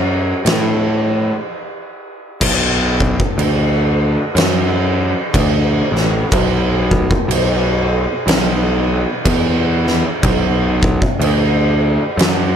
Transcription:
Already playing: picked electric bass F#2
0.45 picked electric bass A2, snare, crash
2.41 picked electric bass B1, kick, crash
3.00 kick
3.20 kick
3.38 picked electric bass D2, crash
4.35 picked electric bass F#2, snare, crash
5.34 picked electric bass D2, kick, crash
5.92 picked electric bass A1, snare
6.32 picked electric bass B1, kick, crash
6.91 kick
7.11 kick
7.28 picked electric bass B1, crash
8.27 picked electric bass B1, snare, crash
9.25 picked electric bass E2, kick, crash
9.87 snare
10.23 picked electric bass B1, kick, crash
10.83 kick
11.02 kick
11.19 picked electric bass D2, crash
12.17 picked electric bass F#2, snare, crash

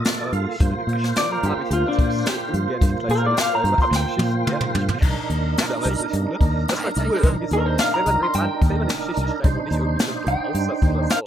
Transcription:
Already playing: tonewheel organ A#3 F4 A4
0.05 tonewheel organ D5, snare, closed hi-hat
0.19 tonewheel organ D5
0.33 fingered electric bass G2, tonewheel organ F5, closed hi-hat
0.59 fingered electric bass G2, tonewheel organ A#3 F4 C5, kick, closed hi-hat
0.87 fingered electric bass A#2, closed hi-hat
1.04 snare
1.16 clean electric guitar D5, snare, closed hi-hat
1.32 clean electric guitar A#4
1.43 fingered electric bass G2, clean electric guitar G4, closed hi-hat
1.57 muted fingered electric bass stroke
1.71 fingered electric bass D2, clean electric guitar F4, closed hi-hat
1.88 clean electric guitar D4
1.98 fingered electric bass A#2, kick, closed hi-hat
2.26 clean electric guitar G4, snare, closed hi-hat
2.53 fingered electric bass G2, closed hi-hat
2.81 fingered electric bass G2, kick, closed hi-hat
3.09 fingered electric bass A#2, clean electric guitar A#4, closed hi-hat
3.26 clean electric guitar D5
3.37 snare, closed hi-hat
3.41 clean electric guitar F5
3.55 clean electric guitar A#5
3.64 fingered electric bass G2, closed hi-hat
3.78 clean electric guitar C6, kick
3.91 fingered electric bass D2, snare
3.96 clean electric guitar G5
4.18 fingered electric bass A#2, high tom
4.47 mid tom
4.61 mid tom
4.75 fingered electric bass G2, floor tom
4.89 floor tom
5.00 fingered electric bass C2, tonewheel organ D4 D#4 A#4, kick, closed hi-hat, crash
5.30 fingered electric bass D#2, closed hi-hat
5.57 snare, closed hi-hat
5.85 fingered electric bass C2, closed hi-hat
6.00 muted fingered electric bass stroke
6.13 fingered electric bass G2, closed hi-hat
6.41 fingered electric bass D#2, kick, closed hi-hat
6.68 snare, closed hi-hat
6.96 fingered electric bass C2, closed hi-hat
7.23 fingered electric bass C2, kick, closed hi-hat
7.51 fingered electric bass D#2, clean electric guitar A#4, closed hi-hat
7.66 clean electric guitar C5
7.78 clean electric guitar F5, snare, closed hi-hat
7.94 clean electric guitar A#5
8.06 fingered electric bass C2, closed hi-hat
8.23 clean electric guitar C6
8.34 fingered electric bass G2, clean electric guitar G5, closed hi-hat
8.62 fingered electric bass D#2, kick, closed hi-hat
8.89 snare, closed hi-hat
9.16 fingered electric bass C2, closed hi-hat
9.42 fingered electric bass C2, tonewheel organ D4 D#4 C5, kick, closed hi-hat
9.71 fingered electric bass D#2, closed hi-hat
9.99 snare, closed hi-hat
10.27 fingered electric bass C2, clean electric guitar G5, closed hi-hat
10.54 fingered electric bass G2, closed hi-hat
10.82 fingered electric bass D#2, kick, closed hi-hat
11.10 clean electric guitar F5, snare, closed hi-hat

